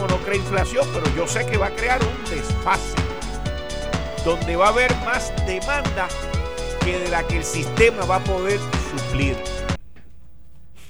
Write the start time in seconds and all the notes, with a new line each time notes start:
Already playing: B2 F#3 B3 D4 F#4 A4 B4 D5 F#5 D6
0.10 B1, kick, snare, clap, closed hi-hat, cabasa
0.22 closed hi-hat
0.34 B2 F#4, kick, open hi-hat, cabasa
0.46 B2 F#3 B3 D4 F#4, closed hi-hat, cabasa
0.58 B1 F#4, kick, closed hi-hat, cabasa
0.70 closed hi-hat
0.82 B2 F#3 B3 D4 E4, open hi-hat, cabasa
0.94 A4, closed hi-hat, cabasa
1.06 B1, kick, snare, clap, closed hi-hat, cabasa
1.18 B2 F#3 B3 D4 A4, closed hi-hat
1.30 B2 F#3 B3 D4 F#4 B4, open hi-hat, cabasa
1.42 B2, closed hi-hat, cabasa
1.54 F#2 F#3 A3 C#4 F#4 A4 C#5 C#6, kick, closed hi-hat, cabasa
1.66 closed hi-hat
1.78 F#1, open hi-hat, cabasa
1.90 F#1 F#3 A3 C#4 F#4 G#4, open hi-hat, cabasa
2.02 F#2, kick, snare, clap, closed hi-hat, cabasa
2.14 closed hi-hat
2.26 F#1 A4, open hi-hat, cabasa
2.38 F#3 A3 C#4 F#4, closed hi-hat, cabasa
2.50 F#2, kick, closed hi-hat, cabasa
2.62 closed hi-hat
2.74 F#1 F#3 A3 C#4 E4, open hi-hat, cabasa
2.86 closed hi-hat, cabasa
2.98 F#2, kick, snare, clap, closed hi-hat, cabasa
3.10 F#3 A3 C#4 A4, closed hi-hat
3.22 F#1 F#3 A3 C#4 F#4, open hi-hat, cabasa
3.34 F#1, closed hi-hat, cabasa
3.46 D2 D3 A3 B3 D4 F#4 A4 D5 B5, kick, closed hi-hat, cabasa
3.58 closed hi-hat
3.70 D1, open hi-hat, cabasa
3.82 D1 D3 A3 B3 D4 F#4, closed hi-hat, cabasa
3.94 D2 E5, kick, snare, clap, closed hi-hat, cabasa
4.06 closed hi-hat
4.18 D1, kick, open hi-hat, cabasa
4.30 D3 A3 B3 D4 F#4 F#5, cabasa
4.42 D2 F#5, kick, closed hi-hat, cabasa
4.54 closed hi-hat
4.66 D1 D3 A3 B3 D4 E4, open hi-hat, cabasa
4.78 closed hi-hat, cabasa
4.90 D2, kick, snare, clap, closed hi-hat, cabasa
5.02 D3 A3 B3 D4 B4, closed hi-hat
5.12 D1 A3 B3 D4 F#4 E5, open hi-hat, cabasa
5.26 D1, closed hi-hat, cabasa
5.38 E2 G#3 B3 E4 G#4 B4 E5 B5, kick, closed hi-hat, cabasa
5.50 closed hi-hat
5.62 E1, open hi-hat, cabasa
5.74 E1 G#3 B3 E4 G#4, closed hi-hat, cabasa
5.86 E2 C#5, kick, snare, clap, closed hi-hat, cabasa
5.98 closed hi-hat
6.10 E1, open hi-hat, cabasa
6.22 G#3 B3 E4 G#4, closed hi-hat, cabasa
6.34 E2 B4, kick, closed hi-hat, cabasa
6.46 closed hi-hat
6.58 E1 G#3 B3 E4 F#4, open hi-hat, cabasa
6.70 closed hi-hat, cabasa
6.82 E2 C#5, kick, snare, clap, closed hi-hat, cabasa
6.94 G#3 B3 E4 C#5, closed hi-hat
7.06 E1 G#3 B3 E4 G#4 B4, open hi-hat, cabasa
7.18 E1, closed hi-hat, cabasa
7.30 B1 B2 F#3 B3 D4 F#4 A4 D5 F#5 D6, kick, closed hi-hat, cabasa
7.42 closed hi-hat
7.54 B2, open hi-hat, cabasa
7.66 B2 F#3 B3 D4 F#4, closed hi-hat, cabasa
7.78 B1 B4, kick, snare, clap, closed hi-hat, cabasa
7.90 closed hi-hat
8.02 B2, kick, open hi-hat, cabasa
8.14 B2 F#3 B3 D4 F#4 G#4, closed hi-hat, cabasa
8.26 B1, kick, closed hi-hat, cabasa
8.38 closed hi-hat
8.50 B2 F#3 B3 D4 E4, open hi-hat, cabasa
8.62 closed hi-hat, cabasa
8.74 B1 F#4, kick, snare, clap, closed hi-hat, cabasa
8.86 B2 F#3 B3 D4 A4, closed hi-hat
8.98 B2 F#3 B3 D4 F#4 C#5, open hi-hat, cabasa
9.10 B2, closed hi-hat, cabasa
9.22 F#2 F#3 A3 C#4 F#4 A4 C#5 C#6, kick, closed hi-hat, cabasa
9.34 closed hi-hat
9.46 F#1, open hi-hat, cabasa
9.58 F#1 F#3 A3 C#4 F#4, closed hi-hat, cabasa
9.70 F#2, kick, snare, clap, closed hi-hat, cabasa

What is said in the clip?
o no crea inflación, pero yo sé que va a crear un desfase, donde va a haber más demanda que de la que el sistema va a poder suplir.